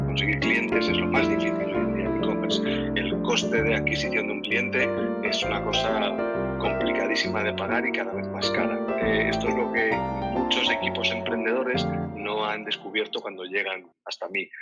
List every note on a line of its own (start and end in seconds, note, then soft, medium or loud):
0.00 0.37 C#2 medium
0.00 0.38 C#3 medium
0.42 0.74 F#3 soft
0.42 0.74 G#3 soft
0.42 0.74 A#3 soft
0.42 0.49 C#4 medium
0.42 0.75 E4 medium
0.72 0.86 A3 medium
0.72 1.29 D4 medium
0.72 1.13 F4 medium
0.87 1.26 F2 medium
0.87 1.16 A3 medium
1.16 1.29 G3 medium
1.16 1.30 A3 medium
1.16 1.58 E4 loud
1.30 1.62 F3 soft
1.30 1.62 G3 soft
1.30 1.63 A3 soft
1.30 1.58 D4 medium
1.59 1.71 D4 medium
1.72 1.76 E4 medium
1.72 1.81 F4 medium
1.76 2.15 C2 medium
1.76 2.06 A3 medium
1.76 2.19 D4 medium
2.06 2.18 G3 medium
2.06 2.19 A3 medium
2.06 2.52 E4 medium
2.19 2.51 F3 medium
2.19 2.50 G3 soft
2.19 2.50 A3 soft
2.19 2.49 D4 medium
2.50 3.10 G3 medium
2.50 3.10 A3 medium
2.50 3.10 D4 medium
2.65 3.05 C2 medium
3.11 3.43 F3 soft
3.11 3.43 G3 soft
3.11 3.41 A3 soft
3.11 3.41 D4 medium
3.42 4.02 F#3 soft
3.42 4.31 A3 soft
3.42 4.03 D4 medium
3.58 3.98 D2 medium
4.04 4.36 F#3 soft
4.04 4.36 C4 soft
4.04 4.36 D4 soft
4.50 4.90 G2 medium
4.80 4.96 F4 medium
4.80 5.38 A#4 medium
4.80 5.28 D5 medium
4.96 5.29 G3 soft
4.96 5.29 A3 soft
4.96 5.29 A#3 soft
4.96 5.29 F4 soft
5.26 5.31 E5 medium
5.42 5.82 A1 medium
5.42 5.72 C5 medium
5.42 5.73 F5 medium
5.73 6.30 C5 medium
5.73 6.30 E5 medium
5.73 6.20 G5 medium
5.89 6.20 A3 soft
5.89 6.20 C4 soft
5.89 6.20 G4 soft
6.18 6.78 F4 medium
6.18 6.62 A#4 medium
6.18 6.61 D5 medium
6.34 6.73 C2 medium
6.64 7.20 G4 medium
6.64 7.94 A#4 medium
6.64 7.94 E5 medium
6.79 7.11 A#3 soft
6.79 7.11 C4 soft
6.79 7.11 D4 soft
6.79 7.11 F4 medium
7.24 7.63 F#2 medium
7.67 7.99 A#3 soft
7.67 7.99 E4 soft
7.67 7.99 F#4 medium
8.12 8.51 G2 medium
8.42 8.55 F4 medium
8.42 8.98 A#4 medium
8.42 8.88 D5 medium
8.57 8.88 A3 soft
8.57 8.88 A#3 soft
8.57 8.88 F4 soft
8.57 8.87 G4 medium
8.88 9.45 G4 medium
8.88 9.72 C5 medium
8.88 9.33 E5 medium
9.02 9.40 A1 medium
9.02 9.40 A2 medium
9.32 9.37 G5 medium
9.46 9.77 A3 medium
9.46 9.77 C4 soft
9.46 9.77 G4 medium
9.46 9.73 A5 medium
9.77 9.90 G5 medium
9.90 10.29 C2 medium
9.90 10.77 D5 medium
9.90 10.77 F5 medium
9.90 10.22 A#5 medium
10.22 10.36 G5 medium
10.35 10.67 A#3 soft
10.35 10.67 C4 soft
10.35 10.67 D4 soft
10.35 10.67 F4 soft
10.35 10.67 A5 medium
10.67 11.55 C#5 medium
10.67 11.55 E5 medium
10.67 11.24 A#5 medium
10.81 11.21 F#2 soft
11.27 11.60 A#3 soft
11.27 11.60 E4 soft
11.27 11.60 F#4 soft
11.74 12.01 F2 medium
11.74 12.02 D3 soft
11.74 12.02 A3 soft
11.74 12.02 G4 medium
11.74 12.02 F5 medium